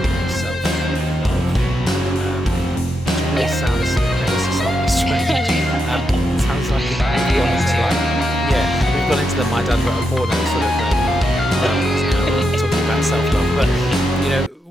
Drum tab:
HH |o-o-o-o-o-o-o-o-|o-o-o-o-o-o-o-o-|o-o-o-o-o-o-----|o-o-o-o-o-o-o-o-|
SD |----o-------o---|----o-------o---|----o----------o|----o-------o---|
BD |o-------o-o-----|o-------o-o-----|o-------o-o-o-o-|o-------o-o-----|

HH |o-o-o-o-o-o-o-o-|o-o-o-o-o-o-o-o-|
SD |----o-------o---|----o-------o---|
BD |o-------o-o-----|o-------o-o-----|